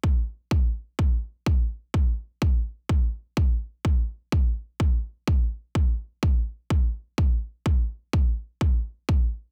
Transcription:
\new DrumStaff \with { instrumentName = "Drums" } \drummode { \time 4/4 \tempo 4 = 126 bd4 bd4 bd4 bd4 | bd4 bd4 bd4 bd4 | bd4 bd4 bd4 bd4 | bd4 bd4 bd4 bd4 |
bd4 bd4 bd4 bd4 | }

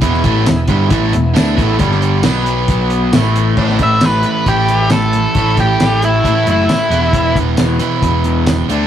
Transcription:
<<
  \new Staff \with { instrumentName = "Lead electric guitar" } { \time 4/4 \key a \major \tempo 4 = 135 r1 | r1 | r8 e''8 b'4 g'4 a'4~ | a'8 g'4 e'4 e'4.~ |
e'8 r2. r8 | }
  \new Staff \with { instrumentName = "Tonewheel organ" } { \time 4/4 \key a \major <b e' gis' e''>1 | <d' g' d''>4 <b fis' b'>2 <a e' a'>4 | r1 | r1 |
r1 | }
  \new Staff \with { instrumentName = "Overdriven electric guitar" } { \clef bass \time 4/4 \key a \major <e, b, e>8 <a, e a>8 <e, b,>8 <g, d g>8 <a, e a>8 <e, b,>8 <d a d'>8 <a, e a>8 | <g, d g>4 <b, fis b>2 <a, e a>4 | <a, e a>2 <a, e a>2 | <a, e a>2 <a, e a>4. <e, b, e>8~ |
<e, b, e>4. <e, b, e>2 <d a d'>8 | }
  \new Staff \with { instrumentName = "Overdriven electric guitar" } { \clef bass \time 4/4 \key a \major <e, b, e>8 <a, e a>8 <e, b,>8 <g, d g>8 <a, e a>8 <e, b,>8 <d a d'>8 <a, e a>8 | <g, d g>4 <b, fis b>2 <a, e a>4 | <a, e a>8 <a, e>8 <a, e a>8 <a, e>8 <a, e>8 <a, e a>8 <a, e>8 <a, e>8 | <a, e a>8 <a, e>8 <a, e a>8 <a, e>8 <a, e>8 <a, e a>8 <a, e>8 <e, b, e>8 |
<e, b, e>8 <e, b,>8 <e, b, e>8 <e, b,>8 <e, b,>8 <e, b, e>8 <e, b,>8 <d a d'>8 | }
  \new Staff \with { instrumentName = "Picked electric bass" } { \clef bass \time 4/4 \key a \major e,,8 a,,8 e,,8 g,,8 a,,8 e,,8 d,8 a,,8 | g,,4 b,,2 a,,4 | a,,8 a,,8 a,,8 r8 a,,2 | a,,4 a,,4 a,8 fis,,8 r8 e,,8 |
e,,8 e,,8 e,,8 r8 e,,4. d,8 | }
  \new DrumStaff \with { instrumentName = "Drums" } \drummode { \time 4/4 <hh bd>16 sn16 <hh bd>8 <hh sn tamb>8 <hh bd>8 <hh bd>8 hh8 <hh sn tamb>8 <hh bd>8 | <hh bd>16 sn16 hh8 <hh sn tamb>8 hh8 <hh bd>8 hh8 <hh sn tamb>8 hh8 | <cymc bd>16 sn16 <hh bd>8 <hh sn tamb>8 hh8 <hh bd>8 hh8 <hh sn tamb>8 hh8 | <hh bd>8 <hh bd>8 <hh sn tamb>8 hh8 <hh bd>8 hh8 <hh sn tamb>8 hh8 |
<hh bd>8 <hh bd>8 <hh sn tamb>8 hh8 <hh bd>8 hh8 <hh sn tamb>8 hh8 | }
>>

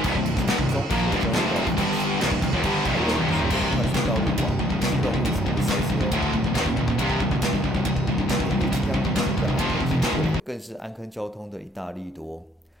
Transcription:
<<
  \new Staff \with { instrumentName = "Distorted electric guitar" } { \clef bass \time 4/4 \key c \minor \tempo 4 = 138 <c, g,>16 <c, g,>8 <c, g,>16 <g, d>16 <c, g,>8 r16 <bes, f bes>8 <g, d>16 <c, g,>16 <f, c f>8. <c, g,>16 | <g, d g>4 <c, g,>16 <c, g,>16 <c, g,>16 <ees, bes,>16 <g, d g>8 <c, g,>16 <ees, bes, ees>8 <c, g,>16 <ees, bes, ees>8 | <c, g, c>8 <c, g,>16 <c, g,>16 <c, g,>16 <c, g,>16 <c, g,>16 <c, g,>16 <c, g,>8 <c, g,>16 <c, g,>16 <c, g,>16 <c, g,>16 <c, g,>16 <c, g,>16 | <c, g,>8 <c, g,>16 <c, g,>16 <c, g,>16 <c, g,>16 <c, g,>16 <c, g,>16 <d, a, d>8 <d, a,>16 <d, a,>16 <ees, bes, ees>16 <ees, bes,>16 <ees, bes,>16 <ees, bes,>16 |
<c, g, c>8 <c, g,>16 <c, g,>16 <c, g,>16 <c, g,>16 <c, g,>16 <c, g,>16 <c, g,>8 <c, g,>16 <c, g,>16 <c, g,>16 <c, g,>16 <c, g,>16 <c, g,>16 | <c, g,>8 <c, g,>16 <c, g,>16 <c, g,>16 <c, g,>16 <c, g,>16 <c, g,>16 <f, c f>8 <f, c>16 <f, c>16 <aes, ees aes>16 <aes, ees>16 <aes, ees>16 <aes, ees>16 | }
  \new Staff \with { instrumentName = "Distorted electric guitar" } { \clef bass \time 4/4 \key c \minor <c, g,>16 <c, g,>8 <c, g,>16 <g, d>16 <c, g,>8 r16 <bes, f bes>8 <g, d>16 <c, g,>16 <f, c f>8. <c, g,>16 | <g, d g>4 <c, g,>16 <c, g,>16 <c, g,>16 <ees, bes,>16 <g, d g>8 <c, g,>16 <ees, bes, ees>8 <c, g,>16 <ees, bes, ees>8 | <c, g, c>8 <c, g,>16 <c, g,>16 <c, g,>16 <c, g,>16 <c, g,>16 <c, g,>16 <c, g,>8 <c, g,>16 <c, g,>16 <c, g,>16 <c, g,>16 <c, g,>16 <c, g,>16 | <c, g,>8 <c, g,>16 <c, g,>16 <c, g,>16 <c, g,>16 <c, g,>16 <c, g,>16 <d, a, d>8 <d, a,>16 <d, a,>16 <ees, bes, ees>16 <ees, bes,>16 <ees, bes,>16 <ees, bes,>16 |
<c, g, c>8 <c, g,>16 <c, g,>16 <c, g,>16 <c, g,>16 <c, g,>16 <c, g,>16 <c, g,>8 <c, g,>16 <c, g,>16 <c, g,>16 <c, g,>16 <c, g,>16 <c, g,>16 | <c, g,>8 <c, g,>16 <c, g,>16 <c, g,>16 <c, g,>16 <c, g,>16 <c, g,>16 <f, c f>8 <f, c>16 <f, c>16 <aes, ees aes>16 <aes, ees>16 <aes, ees>16 <aes, ees>16 | }
  \new Staff \with { instrumentName = "Picked electric bass" } { \clef bass \time 4/4 \key c \minor c,,16 c,,8 c,,16 g,,16 c,,8 r16 bes,,8 g,,16 c,,16 f,,8. c,,16 | g,,4 c,,16 c,,16 c,,16 ees,,16 g,,8 c,,16 ees,,8 c,,16 ees,,8 | c,,8 c,,8 g,,8 c,,8 c,,8 c,,8 c,,8 c,,8 | c,,8 c,,8 g,,8 c,,8 d,,8 e,,8 ees,,8 ees,,8 |
c,,8 c,,8 g,,8 c,,8 c,,8 c,,8 c,,8 c,,8 | c,,8 c,,8 g,,8 c,,8 f,,8 f,,8 aes,,8 aes,,8 | }
  \new DrumStaff \with { instrumentName = "Drums" } \drummode { \time 4/4 <cymc bd>16 bd16 cymc16 bd16 <cymc sn>16 bd16 cymc8 <cymc bd>8 <cymc bd>16 bd16 <cymc sn>8 cymc16 bd16 | <cymc bd>8 cymc8 <cymc sn>16 bd16 <cymc bd>16 bd16 <cymc bd>8 <cymc bd>8 sn16 tommh16 toml16 tomfh16 | <cymc bd>16 bd16 bd16 bd16 <bd rb sn>16 bd16 bd16 bd16 <bd rb>16 bd16 bd16 bd16 <bd rb sn>16 bd16 bd16 bd16 | <bd rb>16 bd16 bd16 bd16 <bd rb sn>16 bd16 bd16 bd16 <bd rb>16 bd16 bd16 bd16 <bd rb sn>16 bd16 bd16 bd16 |
<bd rb>16 bd16 bd16 bd16 <bd rb sn>16 bd16 bd16 bd16 <bd rb>16 bd16 bd16 bd16 <bd rb sn>16 bd16 bd16 bd16 | <bd rb>16 bd16 bd16 bd16 <bd rb sn>16 bd16 bd16 bd16 <bd rb>16 bd16 bd16 bd16 <bd rb sn>16 bd16 bd16 bd16 | }
>>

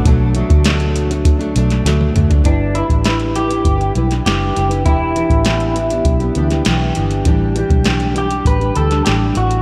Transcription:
<<
  \new Staff \with { instrumentName = "Clean electric guitar" } { \time 4/4 \key g \major \tempo 4 = 100 r1 | d'8 e'8 e'8 g'4 r8 g'4 | e'2. r4 | r4. g'8 b'8 a'8 g'8 fis'8 | }
  \new Staff \with { instrumentName = "Steel-string acoustic guitar" } { \time 4/4 \key g \major <b, fis a d'>8 <b, fis a d'>8 <b, fis a d'>8. <fis a d'>8 <fis a d'>16 <b, fis a d'>8 <b, fis a d'>8 <b, fis a d'>16 <fis a d'>16 | <g d' e' b'>8 <g d' e' b'>8 <g d' e' b'>8 <g d' e' b'>16 <d' e' b'>8 <d' e' b'>16 <g d' e' b'>16 <d' e' b'>16 <g d' e' b'>8 <g d' e' b'>16 <d' e' b'>16 | <e b d' g'>8 <e b d' g'>8 <e b d' g'>8 <e b d' g'>16 <b d' g'>8 <b d' g'>16 <e b d' g'>16 <b d' g'>16 <e b d' g'>8 <e b d' g'>8 | <a, e g d' g'>8 <e g d' g'>8 <a, e g d' g'>8 <e g d' g'>16 <g d' g'>8 <g d' g'>16 <e g d' g'>16 <g d' g'>16 <a, e g d' g'>8 <e g d'>8 | }
  \new Staff \with { instrumentName = "Fingered electric bass" } { \clef bass \time 4/4 \key g \major b,,8. d,4.~ d,16 b,,8 d,8 d,8 | g,,8. a,,4~ a,,16 g,,8 b,,8 fis,,8 fis,,8 | e,,8. a,,4~ a,,16 b,,8 d,8 b,,8 g,,8 | a,,8. b,,4~ b,,16 a,,8 d,8 a,,8 a,,8 | }
  \new DrumStaff \with { instrumentName = "Drums" } \drummode { \time 4/4 <hh bd>8 hh16 <hh bd>16 <hh sn>16 hh16 hh16 hh16 <hh bd>16 hh16 hh16 <hh sn>16 <hh sn>16 tommh16 <hh toml>16 <hh tomfh>16 | <hh bd>8 hh16 <hh bd>16 <hh sn>16 hh16 hh16 hh16 <hh bd>16 hh16 hh16 <hh sn>16 <hh sn>8 hh16 hh16 | <hh bd>8 hh16 <hh bd>16 <hh sn>16 hh16 hh16 hh16 <hh bd>16 hh16 hh16 <hh sn>16 <hh sn>8 hh16 hh16 | <hh bd>8 hh16 <hh bd>16 <hh sn>16 hh16 hh16 hh16 <hh bd>16 hh16 hh16 <hh sn>16 <hh sn>8 hh16 hh16 | }
>>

